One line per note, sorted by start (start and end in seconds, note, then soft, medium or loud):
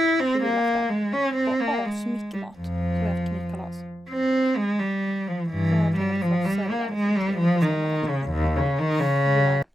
0.00 0.20 E4 medium
0.19 0.43 C4 medium
0.44 0.89 A#3 medium
0.89 1.13 G#3 medium
1.12 1.37 C#4 medium
1.35 1.59 C4 medium
1.60 1.85 A#3 medium
1.85 2.34 G#3 medium
2.33 2.41 G3 medium
2.57 3.28 F2 soft
2.57 3.81 F3 medium
4.09 4.54 C4 medium
4.57 4.81 G#3 medium
4.79 5.28 G3 medium
5.28 5.52 F3 medium
5.50 5.94 G2 medium
5.50 5.97 E3 medium
5.97 6.21 G3 medium
6.22 6.46 F3 medium
6.46 6.69 G3 medium
6.70 6.93 A#3 medium
6.92 7.16 G#3 medium
7.16 7.40 G3 medium
7.37 7.61 F3 medium
7.62 8.09 D#3 medium
8.08 8.32 C#3 medium
8.30 8.53 D#2 medium
8.56 8.78 C#3 medium
8.79 9.01 D#3 medium
8.99 9.62 C#3 loud